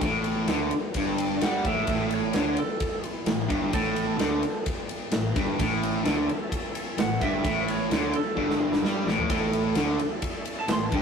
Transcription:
0.01 fingered electric bass A1, distorted electric guitar A2, kick, ride
0.24 ride
0.47 fingered electric bass D2, distorted electric guitar D3, snare, ride
0.71 ride
0.94 fingered electric bass G1, distorted electric guitar G2, kick, ride
1.18 ride
1.41 fingered electric bass G2, distorted electric guitar G3, lead electric guitar F#5, snare, ride
1.64 fingered electric bass A1, distorted electric guitar A2, lead electric guitar E5, kick, ride
1.87 fingered electric bass A1, distorted electric guitar A2, kick, ride
2.11 lead electric guitar C#5, ride
2.33 fingered electric bass D2, distorted electric guitar D3, snare, ride
2.57 lead electric guitar A4, ride
2.80 kick, ride
3.04 lead electric guitar E4, ride
3.26 fingered electric bass A1, distorted electric guitar A2, snare, ride
3.49 fingered electric bass G1, distorted electric guitar G2, kick, ride
3.73 fingered electric bass A1, distorted electric guitar A2, lead electric guitar A4, kick, ride
3.96 ride
4.19 fingered electric bass D2, distorted electric guitar D3, snare, ride
4.43 ride
4.66 kick, ride
4.89 ride
5.12 fingered electric bass A1, distorted electric guitar A2, snare, ride
5.36 fingered electric bass G1, distorted electric guitar G2, kick, ride
5.58 fingered electric bass A1, distorted electric guitar A2, tonewheel organ C#4 E4 A4, kick, ride
5.83 ride
6.04 fingered electric bass D2, distorted electric guitar D3, snare, ride
6.29 ride
6.52 kick, ride
6.75 ride
6.97 fingered electric bass A1, distorted electric guitar A2, lead electric guitar F#5, snare, ride
7.21 fingered electric bass G1, distorted electric guitar G2, lead electric guitar E5, kick, ride
7.45 fingered electric bass A1, distorted electric guitar A2, kick, ride
7.68 lead electric guitar C#5, ride
7.90 fingered electric bass D2, distorted electric guitar D3, snare, ride
8.13 lead electric guitar A4, ride
8.36 fingered electric bass G1, distorted electric guitar G2, kick
8.50 snare
8.62 lead electric guitar E4
8.73 snare
8.82 fingered electric bass G2, distorted electric guitar G3, snare
9.06 fingered electric bass A1, distorted electric guitar A2, snare
9.19 floor tom
9.29 fingered electric bass A1, distorted electric guitar A2, tonewheel organ C#4 E4 A4, lead electric guitar A4, kick, ride
9.53 ride
9.75 fingered electric bass D2, distorted electric guitar D3, snare, ride
9.99 ride
10.22 kick, ride
10.45 ride
10.60 lead electric guitar A5
10.68 fingered electric bass A1, distorted electric guitar A2, lead electric guitar C6, snare, ride
10.83 lead electric guitar A5
10.92 fingered electric bass G1, distorted electric guitar G2, lead electric guitar G5, kick, ride

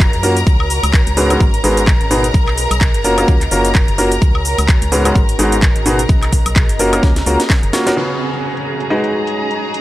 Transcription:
Already playing: fm bass F#1, ambient pad F#4 C#5, string section A#4 A#5
0.00 kick, clap, cabasa
0.13 fm bass F#2, closed hi-hat
0.23 upright piano A#3 C#4 F4 F#4 A#4, open hi-hat, cabasa
0.37 closed hi-hat, cabasa
0.47 fm bass C#2, kick, cabasa
0.60 high woodblock
0.70 open hi-hat, cabasa
0.83 fm bass C#2, closed hi-hat, cabasa, high woodblock
0.88 ambient pad G#4 D#5
0.94 kick, clap, cabasa
1.07 fm bass C#2, closed hi-hat
1.17 upright piano G#2 B3 C#4 F#4 G#4 B4, open hi-hat, cabasa
1.30 upright piano G#2 B3 C#4 F#4 G#4 B4, closed hi-hat, cabasa, high woodblock
1.40 fm bass G#1, kick, cabasa
1.54 closed hi-hat
1.64 fm bass G#1, upright piano G#2 B3 D#4 F#4 G#4 B4, open hi-hat, cabasa
1.77 closed hi-hat, cabasa
1.87 kick, clap, cabasa
2.01 fm bass G#1, closed hi-hat
2.11 upright piano B2 B3 D#4 F#4 G#4 B4, open hi-hat, cabasa
2.24 closed hi-hat, cabasa
2.34 fm bass B1, kick, cabasa
2.48 clap, high woodblock
2.58 ambient pad F#4, open hi-hat, cabasa
2.67 ambient pad C#5
2.71 fm bass B1, closed hi-hat, cabasa, high woodblock
2.81 kick, clap, cabasa
2.94 fm bass F#1, closed hi-hat
3.04 upright piano A#3 C#4 F4 F#4 A#4, open hi-hat, cabasa
3.18 upright piano A#3 C#4 F4 F#4 A#4, closed hi-hat, cabasa, high woodblock
3.28 fm bass C#2, kick, cabasa
3.41 clap, closed hi-hat
3.51 fm bass F#1, upright piano A#3 C#4 F4 F#4 A#4, open hi-hat, cabasa
3.65 closed hi-hat, cabasa
3.75 kick, clap, cabasa
3.88 fm bass F#1, closed hi-hat
3.98 upright piano A#3 C#4 F4 F#4 A#4, open hi-hat, cabasa
4.12 closed hi-hat, cabasa
4.22 fm bass C#2, kick, cabasa
4.35 high woodblock
4.40 ambient pad D#5
4.45 open hi-hat, cabasa
4.58 fm bass C#2, ambient pad G#4, closed hi-hat, cabasa, high woodblock
4.69 kick, clap, cabasa
4.82 fm bass C#2, closed hi-hat
4.92 upright piano G#2 B3 C#4 F#4 G#4 B4, open hi-hat, cabasa
5.05 upright piano G#2 B3 C#4 F#4 G#4 B4, closed hi-hat, cabasa, high woodblock
5.15 fm bass G#1, kick, cabasa
5.29 closed hi-hat
5.39 fm bass G#1, upright piano G#2 B3 D#4 F#4 G#4 B4, open hi-hat, cabasa
5.52 closed hi-hat, cabasa
5.62 kick, clap, cabasa
5.76 fm bass G#1, closed hi-hat
5.86 upright piano B2 B3 D#4 F#4 G#4 B4, open hi-hat, cabasa
5.99 closed hi-hat, cabasa
6.09 fm bass B1, kick, cabasa
6.23 clap, closed hi-hat, high woodblock
6.31 ambient pad F#4, kick, open hi-hat, cabasa
6.42 fm bass B1, ambient pad C#5, closed hi-hat, high woodblock
6.46 cabasa
6.56 kick, clap, cabasa
6.69 fm bass F#1, closed hi-hat
6.79 upright piano A#3 C#4 F4 F#4 A#4, open hi-hat, cabasa
6.93 upright piano A#3 C#4 F4 F#4 A#4, closed hi-hat, cabasa, high woodblock
7.03 fm bass C#2, kick, snare, cabasa
7.16 snare, closed hi-hat
7.26 fm bass C#2, upright piano A#3 C#4 F4 F#4 A#4, open hi-hat, cabasa
7.40 snare, closed hi-hat, cabasa
7.50 kick, snare, clap, cabasa
7.63 fm bass F#1, closed hi-hat
7.73 upright piano A#3 C#4 F4 F#4 C#5, snare, open hi-hat, cabasa
7.87 upright piano A#3 C#4 F4 F#4 A#4, snare, closed hi-hat, cabasa
7.97 upright piano C#3 C#4 F#4 G#4 B4 C#5, string section G#4 A#5, downlifter
8.33 closed hi-hat
8.40 ambient pad G#4 D#5
8.57 closed hi-hat
8.80 closed hi-hat
8.90 upright piano G#3 D#4 F#4 G#4 B4 D#5
9.04 closed hi-hat
9.27 closed hi-hat
9.51 closed hi-hat
9.74 closed hi-hat

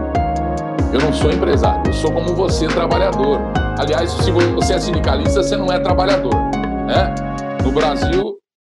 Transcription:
Already playing: felt piano D#3 G#3 C#4 D#4, analog synth pad F3 D#4 C#5, nylon-string guitar F#5
0.00 808-style bass C#2
0.15 808-style bass C#2, felt piano D#3, nylon-string guitar F5, kick, closed hi-hat
0.36 closed hi-hat
0.57 closed hi-hat
0.78 808-style bass C#2, felt piano C#4, kick, open hi-hat
1.00 felt piano D#4, snare, clap, closed hi-hat
1.21 808-style bass C#2, felt piano C#4, nylon-string guitar F#5, kick, cross-stick, closed hi-hat
1.32 snare
1.42 felt piano G#3
1.53 808-style bass C#2, kick, cross-stick
1.64 808-style bass C#2, nylon-string guitar G#5, kick, closed hi-hat
1.85 808-style bass G#1, felt piano G#2, analog synth pad A#3 G#4 C5, nylon-string guitar D#5, kick, closed hi-hat
2.06 closed hi-hat
2.28 closed hi-hat
2.49 808-style bass G#1, felt piano A#3, kick
2.70 felt piano C4, snare, clap, closed hi-hat
2.91 808-style bass G#1, felt piano A#3, nylon-string guitar A#5, kick, cross-stick, closed hi-hat
3.12 felt piano G#3, nylon-string guitar G#5, closed hi-hat
3.23 cross-stick
3.34 808-style bass C2
3.45 808-style bass G#1
3.55 808-style bass G#1, felt piano G#2, nylon-string guitar F#5, kick, closed hi-hat
3.77 closed hi-hat
3.82 closed hi-hat
3.87 closed hi-hat
3.92 closed hi-hat
3.98 808-style bass D#2, closed hi-hat
4.19 808-style bass G#2, felt piano A#3, kick, open hi-hat
4.40 felt piano C4, snare, clap, closed hi-hat
4.51 808-style bass A#1
4.62 808-style bass G#1, felt piano A#3, nylon-string guitar F5, kick, closed hi-hat
4.67 closed hi-hat
4.72 closed hi-hat
4.78 closed hi-hat
4.83 felt piano G#3, nylon-string guitar D#5
4.94 808-style bass G#1, kick, cross-stick
5.04 808-style bass D#2, kick, closed hi-hat
5.25 808-style bass F#1, felt piano C#3, analog synth pad G#3 F#4 C#5, nylon-string guitar C#5, kick, closed hi-hat
5.47 closed hi-hat
5.68 closed hi-hat
5.89 808-style bass F#1, felt piano C#4, kick
6.11 felt piano C#5, snare, clap, closed hi-hat
6.32 808-style bass F#1, felt piano C#4, nylon-string guitar G#5, kick, cross-stick, closed hi-hat
6.53 felt piano G#3, nylon-string guitar F#5, closed hi-hat
6.64 808-style bass A#1, cross-stick
6.80 808-style bass F#1
6.96 808-style bass F#1, felt piano C#3, nylon-string guitar F5, kick, closed hi-hat
7.17 closed hi-hat
7.38 closed hi-hat
7.59 808-style bass F#1, felt piano C#4, kick, open hi-hat
7.81 felt piano C#5, snare, clap, closed hi-hat
8.02 808-style bass F#1, felt piano C#4, nylon-string guitar F#5, kick, cross-stick, closed hi-hat
8.13 snare

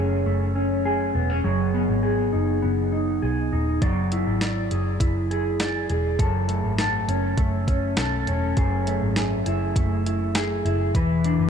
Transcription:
Already playing: picked electric bass F#1, clean electric guitar F#2 A3 C#4 G#4
0.26 picked electric bass F#1, clean electric guitar A3
0.55 clean electric guitar C#4
0.85 clean electric guitar G#4
1.15 picked electric bass E1, clean electric guitar B3
1.30 clean electric guitar C#4
1.44 picked electric bass F#1, clean electric guitar F#3 G#4
1.74 clean electric guitar B3
1.90 picked electric bass G#1
2.03 clean electric guitar G#4
2.33 picked electric bass F#1, clean electric guitar D#4
2.62 picked electric bass F#1, clean electric guitar B3
2.92 clean electric guitar D#4
3.22 picked electric bass B1, clean electric guitar G#4
3.53 picked electric bass D#1, clean electric guitar D#4
3.82 picked electric bass F#1, clean electric guitar F#3 D5, kick, closed hi-hat
4.12 clean electric guitar E4, closed hi-hat
4.27 picked electric bass G#1
4.41 clean electric guitar D5, snare, closed hi-hat
4.71 picked electric bass F#1, clean electric guitar G#4, closed hi-hat
5.00 picked electric bass F#1, clean electric guitar E4, kick, closed hi-hat
5.31 clean electric guitar G#4, closed hi-hat
5.60 clean electric guitar D5, snare, closed hi-hat
5.90 picked electric bass E1, clean electric guitar G#4, closed hi-hat
6.19 picked electric bass F#1, clean electric guitar F#2 A4, kick, closed hi-hat
6.48 clean electric guitar A3, closed hi-hat
6.64 picked electric bass G#1
6.79 clean electric guitar A4, snare, closed hi-hat
7.08 picked electric bass F#1, clean electric guitar C#4, closed hi-hat
7.37 picked electric bass F#1, clean electric guitar A3, kick, closed hi-hat
7.68 clean electric guitar C#4, kick, closed hi-hat
7.97 picked electric bass B1, clean electric guitar A4, snare, closed hi-hat
8.27 picked electric bass E1, clean electric guitar C#4, closed hi-hat
8.57 picked electric bass F#1, clean electric guitar F#2 G#4, kick, closed hi-hat
8.87 clean electric guitar A3, closed hi-hat
9.02 picked electric bass G#1
9.16 clean electric guitar G#4, snare, closed hi-hat
9.46 picked electric bass F#1, clean electric guitar E4, closed hi-hat
9.76 picked electric bass F#1, clean electric guitar A3, kick, closed hi-hat
10.06 clean electric guitar E4, closed hi-hat
10.35 clean electric guitar G#4, snare, closed hi-hat
10.65 picked electric bass F#1, clean electric guitar E4, closed hi-hat
10.95 picked electric bass E1, clean electric guitar E3 B4, kick, closed hi-hat
11.24 clean electric guitar D4, closed hi-hat
11.39 picked electric bass F#1

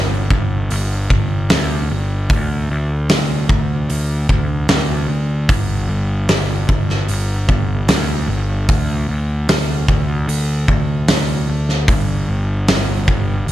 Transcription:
Already playing: picked electric bass G1
0.30 picked electric bass G1, kick
0.70 picked electric bass G1, open hi-hat
1.10 picked electric bass G1, kick
1.50 picked electric bass D2, snare, open hi-hat
1.90 picked electric bass G1
2.30 picked electric bass D2, kick, open hi-hat
2.71 picked electric bass D2
3.09 picked electric bass D2, snare, open hi-hat
3.49 picked electric bass D2, kick
3.90 picked electric bass D2, open hi-hat
4.29 picked electric bass D2, kick
4.69 picked electric bass D2, snare, open hi-hat
5.09 picked electric bass D2
5.49 picked electric bass G1, kick, open hi-hat
5.89 picked electric bass G1
6.29 picked electric bass G1, snare, open hi-hat
6.69 picked electric bass G1, kick
6.89 snare
7.08 picked electric bass G1, open hi-hat
7.49 picked electric bass G1, kick
7.88 picked electric bass D2, snare, open hi-hat
8.28 picked electric bass G1
8.69 picked electric bass D2, kick, open hi-hat
9.09 picked electric bass D2
9.49 picked electric bass D2, snare, open hi-hat
9.88 picked electric bass D2, kick
10.28 picked electric bass D2, open hi-hat
10.68 picked electric bass D2, kick
11.08 picked electric bass D2, snare, open hi-hat
11.49 picked electric bass D2
11.69 snare
11.88 picked electric bass G1, kick, open hi-hat
12.29 picked electric bass G1
12.68 picked electric bass G1, snare, open hi-hat
13.08 picked electric bass G1, kick
13.47 picked electric bass G1, open hi-hat

